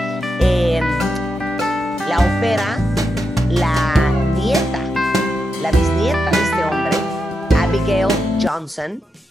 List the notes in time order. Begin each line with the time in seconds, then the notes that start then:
Already playing: G2 B2 G3 B3 D4 E5
0.21 D4 D5
0.41 B1 B2 B3 D4 B4, kick, ride
0.80 D4 B4
1.00 G3 G4, cross-stick, ride
1.40 D4 G4
1.59 G3 A4, cross-stick, ride
1.98 D4 G4, ride
2.18 G2 B2 B3 D4 G4, kick, snare
2.57 snare
2.78 A1 G3
2.97 snare
3.17 D4, snare
3.37 B1 A2, snare
3.56 snare
3.76 B2, snare
3.95 C2 C3 G3 C4 E4 G4 A4 C5 D5 F#5, kick, ride
3.99 G4
4.20 G4 C5 E5
4.36 G4
4.54 G3 E4 G4 C5, snare, ride
4.95 C4 C5
5.14 G3 E4 G4 C5, snare, ride
5.53 C4, ride
5.73 E2 E3 G3 E4 G4 B4 E5, kick, ride
6.13 G4 D5
6.31 G3 E4 G4 B4, snare, ride
6.53 A4
6.72 E4 G4
6.91 G3 E4 G4 B4, snare, ride
7.31 E4
7.50 A1 A2 A3 C4 E4 G4 A4 B4 C5 E5, kick, ride
7.72 C5
7.76 A4
7.91 E4
8.09 A3 E4 A4 D5, snare, ride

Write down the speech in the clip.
Eh, la opera la nieta la bisnieta de este hombre, Abigail Johnson,